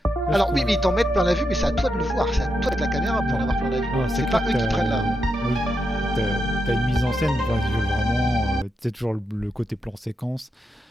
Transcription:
0.05 A#1 D3 G3 A#3 D5
0.16 F4
0.26 F4
0.37 F5
0.48 F4
0.59 D5
1.78 A#1 F5
1.88 A#4
1.99 A#4
2.10 G#5
2.21 A#4
2.31 G5
3.50 G1 D3 G5
3.61 G4
3.72 G4
3.83 A#5
3.93 G4
4.04 G5
5.23 G1 A#5
5.34 D5
5.45 D5
5.55 G#5
5.66 D5
5.77 G5
6.96 C2 D#3 C4 G5
7.06 C5
7.17 C5
7.28 A#5
7.39 C5
7.50 G5

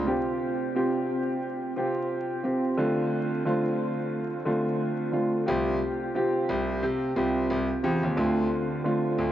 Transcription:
0.06 C3 C4 F4 G4
0.75 C3 C4 F4 G4
1.76 C3 C4 F4 G4
2.43 C3 C4 F4 G4
2.77 D3 A3 C4 F4
3.45 D3 A3 C4 F4
4.45 D3 A3 C4 F4
5.12 D3 A3 C4 F4
5.46 C2 C3 C4 F4 G4
6.14 C3 C4 F4 G4
6.49 C2
6.83 C3
7.15 C2 C3 C4 F4 G4
7.50 C2
7.82 E2 C3 C4 F4 G4
8.03 D#2
8.17 D2 D3 A3 C4 F4
8.84 D3 A3 C4 F4
9.18 D2

